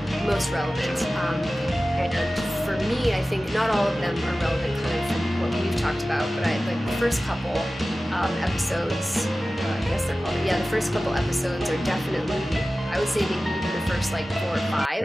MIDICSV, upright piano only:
0, 0, Header, 1, 2, 480
1, 0, Start_track
1, 0, Key_signature, -4, "minor"
1, 0, Tempo, 677201
1, 1194, Time_signature, 4, 2, 24, 8
1, 10527, End_track
2, 0, Start_track
2, 0, Title_t, "Upright piano"
2, 0, Program_c, 0, 0
2, 3420, Note_on_c, 0, 65, 66
2, 3428, Note_on_c, 0, 71, 63
2, 3437, Note_on_c, 0, 75, 77
2, 3511, Note_off_c, 0, 65, 0
2, 3515, Note_off_c, 0, 71, 0
2, 3519, Note_off_c, 0, 75, 0
2, 3906, Note_on_c, 0, 65, 69
2, 3914, Note_on_c, 0, 71, 59
2, 3921, Note_on_c, 0, 75, 81
2, 3995, Note_off_c, 0, 65, 0
2, 3998, Note_off_c, 0, 71, 0
2, 4002, Note_off_c, 0, 75, 0
2, 4381, Note_on_c, 0, 65, 79
2, 4388, Note_on_c, 0, 71, 78
2, 4395, Note_on_c, 0, 75, 93
2, 4472, Note_off_c, 0, 65, 0
2, 4476, Note_off_c, 0, 71, 0
2, 4479, Note_off_c, 0, 75, 0
2, 4860, Note_on_c, 0, 65, 85
2, 4867, Note_on_c, 0, 71, 73
2, 4872, Note_on_c, 0, 75, 86
2, 4952, Note_off_c, 0, 65, 0
2, 4955, Note_off_c, 0, 71, 0
2, 4958, Note_off_c, 0, 75, 0
2, 5337, Note_on_c, 0, 64, 81
2, 5347, Note_on_c, 0, 70, 77
2, 5353, Note_on_c, 0, 73, 93
2, 5431, Note_off_c, 0, 64, 0
2, 5436, Note_off_c, 0, 70, 0
2, 5439, Note_off_c, 0, 73, 0
2, 5822, Note_on_c, 0, 64, 78
2, 5828, Note_on_c, 0, 70, 78
2, 5834, Note_on_c, 0, 73, 90
2, 5913, Note_off_c, 0, 64, 0
2, 5916, Note_off_c, 0, 70, 0
2, 5919, Note_off_c, 0, 73, 0
2, 6303, Note_on_c, 0, 64, 80
2, 6307, Note_on_c, 0, 70, 83
2, 6318, Note_on_c, 0, 73, 98
2, 6393, Note_off_c, 0, 64, 0
2, 6395, Note_off_c, 0, 70, 0
2, 6400, Note_off_c, 0, 73, 0
2, 6785, Note_on_c, 0, 64, 70
2, 6791, Note_on_c, 0, 70, 65
2, 6797, Note_on_c, 0, 73, 77
2, 6873, Note_off_c, 0, 64, 0
2, 6876, Note_off_c, 0, 70, 0
2, 6879, Note_off_c, 0, 73, 0
2, 7262, Note_on_c, 0, 67, 73
2, 7270, Note_on_c, 0, 68, 67
2, 7276, Note_on_c, 0, 75, 84
2, 7351, Note_off_c, 0, 67, 0
2, 7355, Note_off_c, 0, 68, 0
2, 7358, Note_off_c, 0, 75, 0
2, 7743, Note_on_c, 0, 67, 68
2, 7751, Note_on_c, 0, 68, 72
2, 7758, Note_on_c, 0, 75, 76
2, 7831, Note_off_c, 0, 67, 0
2, 7834, Note_off_c, 0, 68, 0
2, 7838, Note_off_c, 0, 75, 0
2, 8222, Note_on_c, 0, 67, 91
2, 8227, Note_on_c, 0, 68, 76
2, 8234, Note_on_c, 0, 75, 94
2, 8309, Note_off_c, 0, 67, 0
2, 8312, Note_off_c, 0, 68, 0
2, 8315, Note_off_c, 0, 75, 0
2, 8704, Note_on_c, 0, 67, 79
2, 8710, Note_on_c, 0, 68, 79
2, 8716, Note_on_c, 0, 75, 97
2, 8789, Note_off_c, 0, 67, 0
2, 8792, Note_off_c, 0, 68, 0
2, 8795, Note_off_c, 0, 75, 0
2, 9182, Note_on_c, 0, 64, 77
2, 9189, Note_on_c, 0, 70, 70
2, 9196, Note_on_c, 0, 73, 86
2, 9267, Note_off_c, 0, 64, 0
2, 9270, Note_off_c, 0, 70, 0
2, 9274, Note_off_c, 0, 73, 0
2, 9660, Note_on_c, 0, 64, 72
2, 9665, Note_on_c, 0, 70, 68
2, 9672, Note_on_c, 0, 73, 82
2, 9744, Note_off_c, 0, 64, 0
2, 9747, Note_off_c, 0, 70, 0
2, 9750, Note_off_c, 0, 73, 0
2, 10133, Note_on_c, 0, 64, 74
2, 10138, Note_on_c, 0, 70, 66
2, 10145, Note_on_c, 0, 76, 81
2, 10220, Note_off_c, 0, 64, 0
2, 10222, Note_off_c, 0, 70, 0
2, 10226, Note_off_c, 0, 76, 0
2, 10527, End_track
0, 0, End_of_file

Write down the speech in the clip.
most relevant. Gotcha. Um, and for me, I think not all of them are relevant, kind of from what we've talked about. But I like the first couple um, episodes. Uh, I guess they're called. Yeah, the first couple episodes are definitely. I would say maybe even the first like four or five.